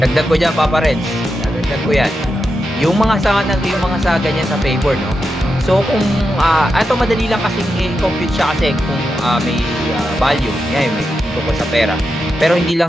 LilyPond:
<<
  \new Staff \with { instrumentName = "Distorted electric guitar" } { \clef bass \time 4/4 \key ees \major \tempo 4 = 151 <bes, f bes>8 <bes, f>8 <bes, f bes>8 <bes, f>8 <bes, f>8 <bes, f bes>8 <bes, f>8 <bes, f>8 | <ees g bes>8 <ees g>8 <ees g bes>8 <ees g>8 <ees g>8 <ees g bes>8 <ees g>8 <ees g>8 | <c g c'>8 <c g>8 <c g c'>8 <c g>8 <c g>8 <c g c'>8 <c g>8 <c g>8 | <f, c f>8 <f, c>8 <f, c f>8 <f, c>8 <f, c>8 <f, c f>8 <f, c>8 <f, c>8 |
<bes, f bes>8 <bes, f>8 <bes, f bes>8 <bes, f>8 <bes, f>8 <bes, f bes>8 <bes, f>8 <bes, f>8 | <ees g bes>8 <ees g>8 <ees g bes>8 <ees g>8 <ees g>8 <ees g bes>8 <ees g>8 <ees g>8 | <ees g bes ees'>8 <ees g bes ees'>8 <ees g bes ees'>8 <ees g bes ees'>8 <ees g bes ees'>8 <ees g bes ees'>8 <ees g bes ees'>8 <ees g bes ees'>8 | <ees g bes ees'>8 <ees g bes ees'>8 <ees g bes ees'>8 <ees g bes ees'>8 <ees g bes ees'>8 <ees g bes ees'>8 <ees g bes ees'>8 <ees g bes ees'>8 | }
  \new Staff \with { instrumentName = "Distorted electric guitar" } { \clef bass \time 4/4 \key ees \major <bes, f bes>8 <bes, f>8 <bes, f bes>8 <bes, f>8 <bes, f>8 <bes, f bes>8 <bes, f>8 <bes, f>8 | <ees bes ees'>8 <ees bes>8 <ees bes ees'>8 <ees bes>8 <ees bes>8 <ees bes ees'>8 <ees bes>8 <ees bes>8 | <c g c'>8 <c g>8 <c g c'>8 <c g>8 <c g>8 <c g c'>8 <c g>8 <c g>8 | <f, c f>8 <f, c>8 <f, c f>8 <f, c>8 <f, c>8 <f, c f>8 <f, c>8 <f, c>8 |
<bes, f bes>8 <bes, f>8 <bes, f bes>8 <bes, f>8 <bes, f>8 <bes, f bes>8 <bes, f>8 <bes, f>8 | <ees bes ees'>8 <ees bes>8 <ees bes ees'>8 <ees bes>8 <ees bes>8 <ees bes ees'>8 <ees bes>8 <ees bes>8 | <ees bes ees'>8 <ees bes ees'>8 <ees bes ees'>8 <ees bes ees'>8 <ees bes ees'>8 <ees bes ees'>8 <ees bes ees'>8 <ees bes ees'>8 | <ees bes ees'>8 <ees bes ees'>8 <ees bes ees'>8 <ees bes ees'>8 <ees bes ees'>8 <ees bes ees'>8 <ees bes ees'>8 <ees bes ees'>8 | }
  \new Staff \with { instrumentName = "Overdriven electric guitar" } { \clef bass \time 4/4 \key ees \major r1 | r1 | <c g c'>8 <c g c'>8 <c g c'>8 <c g c'>8 <c g c'>8 <c g c'>8 <c g c'>8 <c g c'>8 | <f, c f>8 <f, c f>8 <f, c f>8 <f, c f>8 <f, c f>8 <f, c f>8 <f, c f>8 <f, c f>8 |
<bes, f bes>8 <bes, f bes>8 <bes, f bes>8 <bes, f bes>8 <bes, f bes>8 <bes, f bes>8 <bes, f bes>8 <bes, f bes>8 | <ees bes ees'>8 <ees bes ees'>8 <ees bes ees'>8 <ees bes ees'>8 <ees bes ees'>8 <ees bes ees'>8 <ees bes ees'>8 <ees bes ees'>8 | <ees bes ees'>4. <ees bes ees'>4. <ees bes ees'>4 | r1 | }
  \new Staff \with { instrumentName = "Picked electric bass" } { \clef bass \time 4/4 \key ees \major bes,,8 bes,,8 bes,,8 bes,,8 bes,,8 bes,,8 bes,,4 | ees,8 ees,8 ees,8 ees,8 ees,8 ees,8 d,4 | c,8 c,8 c,8 c,8 c,8 c,8 g,4 | f,,8 f,,8 f,,8 f,,8 f,,8 f,,8 f,,4 |
bes,,8 bes,,8 bes,,8 bes,,8 bes,,8 bes,,8 f,4 | ees,8 ees,8 ees,8 ees,8 ees,8 ees,8 ees,4 | ees,8 ees,8 ees,8 c8 ees,8 ees,8 ees8 ees8 | ees,4 ees,8 ees,8 ees,8 ees,8 ees8 ees,8 | }
  \new DrumStaff \with { instrumentName = "Drums" } \drummode { \time 4/4 <cymc bd>8. bd16 <cymc sn>8 bd8 <cymc bd>4 <cymc sn>8 bd8 | <cymc bd>8. bd16 <cymc sn>8 bd8 <cymc bd>4 <cymc sn>8 bd8 | <cymc bd>8. bd16 <cymc sn>8 bd8 <cymc bd>4 <cymc sn>8 bd8 | <cymc bd>8. bd16 <cymc sn>8 bd8 <cymc bd>4 <cymc sn>8 bd8 |
<cymc bd>8. bd16 <cymc sn>8 bd8 <cymc bd>4 <cymc sn>8 bd8 | <cymc bd>8. bd16 <cymc sn>8 bd8 <cymc bd>4 <cymc sn>8 sn8 | <cymc bd>4 <hho sn>8 bd8 <hho bd>4 sn8 sn8 | <cymc bd>8. bd16 <cymc sn>4 <cymc bd>8. bd16 <cymc sn>4 | }
>>